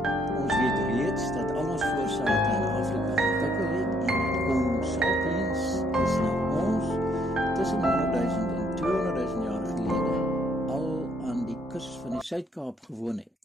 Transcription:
0.00 0.47 F1 soft
0.00 0.30 G3 soft
0.00 0.06 D4 soft
0.00 1.16 F4 soft
0.00 1.38 A4 soft
0.00 2.31 F5 medium
0.00 2.31 F6 medium
0.05 0.42 D4 soft
0.05 0.48 G5 medium
0.05 0.50 G6 medium
0.30 0.65 G3 soft
0.50 0.87 C2 soft
0.50 1.80 A5 medium
0.50 1.83 A6 medium
0.73 1.08 G3 soft
0.95 1.30 D4 soft
1.16 1.52 F4 soft
1.38 1.74 A4 soft
1.60 1.97 F4 soft
1.81 2.19 D4 soft
1.81 2.25 G5 medium
1.81 2.28 G6 medium
2.06 2.29 G3 soft
2.27 4.06 G#1 medium
2.27 3.15 G#5 medium
2.27 3.19 G#6 medium
2.52 2.89 F#3 soft
2.74 3.10 C4 soft
2.97 3.33 D#4 soft
3.18 3.56 A#4 soft
3.18 4.06 A#5 medium
3.18 4.09 A#6 medium
3.42 3.78 D#4 soft
3.64 4.01 C4 soft
3.86 4.23 F#3 soft
4.09 4.48 D#2 soft
4.09 4.99 C6 medium
4.09 5.03 C7 medium
4.33 4.71 F#3 soft
4.57 4.94 C4 soft
4.81 5.18 D#4 soft
5.02 5.40 A#4 soft
5.02 5.92 A#5 medium
5.02 5.95 A#6 medium
5.26 5.63 D#4 soft
5.50 5.87 C4 soft
5.73 5.96 F#3 soft
5.94 7.81 F1 medium
5.94 7.32 C5 medium
5.94 7.36 C6 medium
6.20 6.57 F3 soft
6.42 6.80 C4 soft
6.66 7.03 E4 soft
6.90 7.28 A4 soft
7.13 7.52 E4 soft
7.36 7.76 C4 soft
7.36 7.82 G5 medium
7.36 7.85 G6 medium
7.61 8.00 F3 soft
7.83 8.24 C2 soft
7.83 8.80 E5 medium
7.83 8.83 E6 medium
8.09 8.49 F3 soft
8.33 8.74 C4 soft
8.58 8.99 E4 soft
8.83 9.26 A4 soft
8.83 9.87 D5 soft
8.83 9.90 D6 medium
9.09 9.52 E4 soft
9.36 9.80 C4 soft
9.64 9.91 F3 soft
9.86 12.21 C2 soft
9.86 12.21 E3 soft
9.86 12.21 C4 soft
9.86 12.21 D4 soft
9.86 12.13 C6 medium
9.90 12.21 A4 soft
9.90 12.21 C5 medium
12.12 12.21 E5 soft
12.12 12.21 C6 soft
12.18 12.21 D6 soft

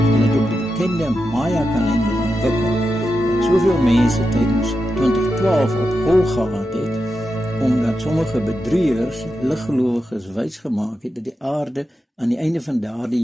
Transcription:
0.00 0.95 A1 medium
0.00 0.95 A2 medium
0.00 0.81 A3 medium
0.00 0.81 C#4 medium
0.00 0.83 C#4 medium
0.00 0.46 A4 medium
0.00 0.13 C#6 soft
0.14 0.31 E6 soft
0.31 0.48 C#6 soft
0.49 0.65 E6 soft
0.66 0.83 C#6 soft
0.83 1.00 E6 soft
1.00 1.17 C#6 soft
1.15 3.63 A1 soft
1.15 3.62 A2 soft
1.15 2.39 C#4 soft
1.15 1.30 E4 medium
1.15 3.63 E5 soft
1.15 1.76 A5 soft
1.48 1.79 D4 soft
1.79 1.94 C#4 medium
1.79 2.43 B5 soft
2.11 2.25 E4 soft
2.42 3.03 D4 soft
2.42 2.75 F4 medium
2.42 3.04 A5 soft
2.74 3.05 A4 medium
3.03 3.66 B3 soft
3.03 3.67 F4 medium
3.03 3.14 A5 soft
3.37 3.66 G#5 soft
3.66 6.17 A1 soft
3.66 6.17 A2 soft
3.66 4.96 A3 soft
3.66 3.96 E4 medium
3.66 4.94 C#5 soft
3.66 4.30 F#5 soft
3.96 4.11 D4 medium
4.29 4.63 C#4 medium
4.29 4.94 E5 soft
4.62 4.95 E4 medium
4.95 5.67 A3 soft
4.95 5.30 F#4 medium
4.95 5.66 D5 soft
4.95 5.66 F#5 soft
5.31 5.69 A4 medium
5.67 6.21 F#3 soft
5.67 6.45 F#4 soft
5.67 6.20 D5 soft
5.67 6.20 F#5 soft
6.45 9.57 A1 soft
6.45 9.56 A2 soft
6.45 9.58 A3 soft
6.45 9.57 A4 soft
6.45 9.58 C#5 soft
6.45 9.57 E5 soft

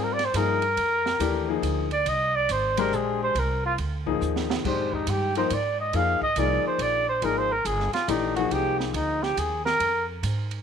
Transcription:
0.00 0.33 G#2 medium
0.00 0.17 G3 medium
0.00 0.17 C4 medium
0.00 0.17 F4 soft
0.00 0.17 A#4 medium
0.00 0.15 A#4 medium
0.13 0.27 D5 loud
0.19 snare soft
0.19 ride soft
0.25 0.37 C5 medium
0.34 0.76 G2 medium
0.34 0.60 F3 medium
0.34 0.60 A#3 medium
0.34 0.60 D#4 medium
0.34 0.60 G#4 medium
0.34 1.64 A#4 loud
0.34 hi-hat pedal soft
0.34 ride medium
0.62 ride soft
0.77 1.19 F2 medium
0.77 ride medium
1.06 snare medium
1.19 1.62 D#2 loud
1.19 1.45 E3 medium
1.19 1.46 A3 medium
1.19 1.46 D4 medium
1.19 1.46 G4 medium
1.19 hi-hat pedal medium
1.19 ride medium
1.48 1.86 F3 medium
1.48 1.86 A#3 medium
1.48 1.86 D#4 medium
1.48 1.86 G#4 medium
1.62 2.05 D2 medium
1.62 hi-hat pedal soft
1.62 ride medium
1.91 2.10 D5 loud
1.91 ride soft
2.06 2.48 C2 medium
2.06 2.37 D#5 loud
2.06 ride medium
2.36 2.53 D5 loud
2.49 2.91 G#1 medium
2.49 2.81 C5 loud
2.49 hi-hat pedal medium
2.49 ride medium
2.77 3.33 G#3 medium
2.77 3.33 D4 medium
2.77 3.33 G4 medium
2.77 2.96 A#4 loud
2.77 3.33 C5 medium
2.77 ride medium
2.92 3.34 A#1 medium
2.92 3.22 G#4 medium
2.92 hi-hat pedal medium
3.23 3.41 C5 loud
3.35 3.77 C2 medium
3.35 ride medium
3.39 3.65 A#4 medium
3.66 3.74 F4 loud
3.78 4.20 D2 medium
3.78 ride medium
4.06 4.61 F3 medium
4.06 4.62 A#3 medium
4.06 4.62 D#4 medium
4.06 4.62 G#4 medium
4.06 kick medium
4.21 4.63 D#2 medium
4.21 hi-hat pedal medium
4.36 snare medium
4.50 snare medium
4.64 5.06 F2 medium
4.64 5.30 D#3 medium
4.64 5.30 G#3 medium
4.64 5.30 D4 medium
4.64 5.30 G4 medium
4.64 4.95 C5 medium
4.64 kick medium
4.64 crash medium
4.93 5.11 D#4 medium
4.93 kick soft
5.07 5.49 G2 medium
5.07 5.37 G4 medium
5.07 hi-hat pedal medium
5.07 ride medium
5.35 5.49 F3 medium
5.35 5.50 A#3 medium
5.35 5.50 D#4 medium
5.35 5.50 A#4 medium
5.35 5.55 C5 loud
5.35 ride soft
5.50 5.92 G#2 medium
5.50 5.79 D5 medium
5.50 hi-hat pedal medium
5.50 ride medium
5.80 5.97 D#5 loud
5.93 6.19 F2 medium
5.93 6.19 F3 medium
5.93 6.19 A#3 medium
5.93 6.19 D#4 medium
5.93 6.19 G#4 medium
5.93 6.22 F5 loud
5.93 ride medium
6.21 6.40 D#5 loud
6.21 muted upright bass stroke soft
6.21 kick medium
6.36 6.62 C2 loud
6.36 7.02 F3 medium
6.36 7.02 A#3 medium
6.36 7.02 D#4 medium
6.36 7.03 G#4 medium
6.36 6.66 D5 loud
6.36 hi-hat pedal medium
6.36 ride medium
6.67 6.84 C5 medium
6.78 7.21 A#1 medium
6.78 7.08 D5 loud
6.78 ride medium
7.09 7.26 C5 medium
7.22 7.64 G#1 medium
7.22 7.48 F3 medium
7.22 7.48 A#3 medium
7.22 7.48 D#4 medium
7.22 7.48 G#4 medium
7.22 7.39 A#4 medium
7.22 ride medium
7.38 7.54 C5 loud
7.52 7.68 A#4 medium
7.65 7.91 G1 medium
7.65 7.93 G#4 medium
7.65 hi-hat pedal medium
7.65 ride medium
7.80 snare soft
7.93 8.11 F4 medium
7.93 snare soft
7.93 ride soft
8.08 8.50 A#1 loud
8.08 8.33 E3 medium
8.08 8.34 A3 medium
8.08 8.34 D4 medium
8.08 8.35 D#4 medium
8.08 8.34 G4 medium
8.08 hi-hat pedal medium
8.08 ride medium
8.36 8.50 F3 medium
8.36 8.51 A#3 medium
8.36 8.51 D#4 medium
8.36 8.54 F#4 medium
8.36 8.51 G#4 medium
8.36 ride soft
8.51 8.93 C2 medium
8.51 9.72 F3 medium
8.51 9.72 A#3 medium
8.51 9.72 D#4 medium
8.51 8.79 G4 loud
8.51 9.72 G#4 medium
8.51 ride medium
8.80 8.96 C4 soft
8.80 snare soft
8.94 9.36 D2 medium
8.94 9.24 D#4 medium
8.94 ride medium
9.23 9.40 G4 loud
9.23 snare soft
9.37 9.79 D#2 medium
9.37 9.65 G#4 medium
9.37 hi-hat pedal medium
9.37 ride medium
9.65 10.05 A#4 loud
9.65 snare medium
9.80 10.22 F2 medium
9.80 ride medium
10.23 10.63 G#2 medium
10.23 hi-hat pedal medium
10.23 ride medium
10.51 ride soft

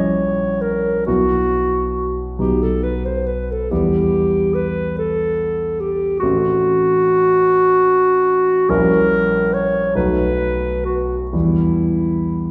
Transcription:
0.00 1.09 A#1 soft
0.00 1.09 G3 soft
0.00 1.09 C#4 soft
0.00 1.08 E4 soft
0.00 0.63 C#5 soft
0.61 1.06 A#4 medium
1.07 2.36 B1 soft
1.07 2.35 F#3 soft
1.07 2.35 B3 soft
1.07 2.36 E4 soft
1.07 2.08 F#4 medium
2.39 3.67 B1 soft
2.39 3.67 F#3 soft
2.39 3.67 B3 soft
2.39 3.67 D#4 soft
2.39 2.64 G4 soft
2.63 2.85 A4 soft
2.84 3.07 B4 soft
3.06 3.28 C5 soft
3.26 3.53 B4 soft
3.52 3.72 A4 soft
3.71 6.19 E2 soft
3.71 6.19 G3 soft
3.71 6.19 B3 soft
3.71 6.19 E4 soft
3.71 4.56 G4 medium
4.55 4.97 B4 medium
4.99 5.82 A4 medium
5.81 6.19 G4 medium
6.20 8.66 A1 soft
6.20 8.65 A3 soft
6.20 8.65 C4 soft
6.20 8.71 F#4 medium
6.20 8.65 F#4 soft
8.69 9.92 A#1 soft
8.69 9.92 G3 soft
8.69 9.92 C#4 soft
8.69 9.92 E4 soft
8.69 9.55 A#4 medium
9.54 9.95 C#5 medium
9.95 11.30 B1 soft
9.95 11.30 F#3 soft
9.95 11.30 A3 soft
9.95 11.30 D#4 soft
9.95 10.87 B4 medium
10.85 11.18 F#4 soft
11.31 12.51 E2 soft
11.31 12.51 E3 soft
11.31 12.51 G3 soft
11.31 12.51 E4 medium
11.31 12.51 E4 soft

